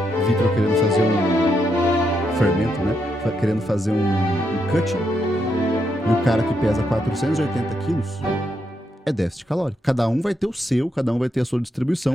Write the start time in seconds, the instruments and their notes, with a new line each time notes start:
Already playing: double bass section G2
0.13 double bass section G2, viola section C4 C5, cello section C4, violin section A4 E5
0.39 violin section B4
0.66 double bass section F#2, viola section D4 A4, cello section D4, violin section A4
0.93 violin section F#4
1.19 cello section C4, violin section E4, viola section A4
1.45 violin section D4
1.72 double bass section F2, viola section D4 B4, cello section D4, violin section F4 D5
2.12 violin section G4
2.25 double bass section D#2, viola section C4 C5, cello section C4, violin section A4 D#5
2.67 violin section G4
2.79 double bass section D2, viola section D4 A4, cello section D4, violin section F#4 F#5
3.34 double bass section F#2
3.87 double bass section G2, viola section B3 G4, violin section G4 D5
4.14 viola section D4
4.41 double bass section G2, viola section A3 E4, cello section C4, violin section E5
4.68 viola section G3, cello section B3, violin section B4
4.95 double bass section F#2, viola section A3 F#4, cello section C4, violin section A4 D5
5.23 violin section F#4
5.48 viola section A3 A4, violin section E4 C5
5.75 violin section D4
6.01 double bass section F2, viola section G3 D4, cello section D4, violin section F4 B4
6.28 violin section E4
6.56 double bass section D2, viola section F#3 D4, cello section A3, violin section D4 C5
6.98 violin section F#4
7.10 double bass section G2, viola section G3 D4, cello section B3, violin section G4 B4
8.22 double bass section G1, cello section G2, viola section G3 D4, violin section G4 B4